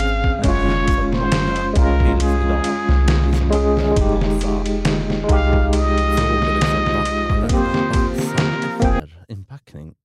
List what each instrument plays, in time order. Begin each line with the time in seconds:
Already playing: 808-style bass G#1, tine electric piano C4 C#4 G#4, muted trumpet F5
0.00 ride
0.24 kick
0.39 tine electric piano G#3
0.43 808-style bass F1, tine electric piano C#4, muted trumpet C#5, kick, ride
0.48 tine electric piano F4
0.69 snare
0.88 kick, ride
1.12 muted trumpet C5, snare
1.32 snare, ride
1.56 ride
1.74 808-style bass C2, tine electric piano G#3 C#4, muted trumpet A#4, kick, ride
1.78 tine electric piano F4
2.00 kick
2.20 muted trumpet G#4, ride
2.64 ride
2.89 808-style bass C2, snare
3.08 snare, ride
3.33 snare
3.51 tine electric piano G#3 C#4, ride
3.55 tine electric piano G#4
3.77 snare
3.91 synth drone F3 F4, tine electric piano G#3
3.96 808-style bass F1, tine electric piano D#4, kick, ride
4.01 tine electric piano G4
4.21 snare
4.41 ride
4.66 ride
4.85 snare, ride
5.10 snare
5.24 tine electric piano G#3
5.28 808-style bass C2, tine electric piano D#4, muted trumpet F5, kick, ride
5.33 tine electric piano G4
5.53 kick
5.73 muted trumpet D#5, ride
5.98 ride
6.17 snare, ride
6.42 snare
6.61 snare, ride
6.86 snare
7.05 ride
7.30 kick
7.44 tine electric piano A#3
7.49 tine electric piano C4, muted trumpet C5, kick, ride
7.54 tine electric piano G4
7.74 snare
7.93 kick, ride
8.18 muted trumpet A#4, snare
8.38 snare, ride
8.62 ride
8.80 808-style bass F1, tine electric piano A#3 C4, kick, ride
8.84 muted trumpet G#4, tine electric piano G5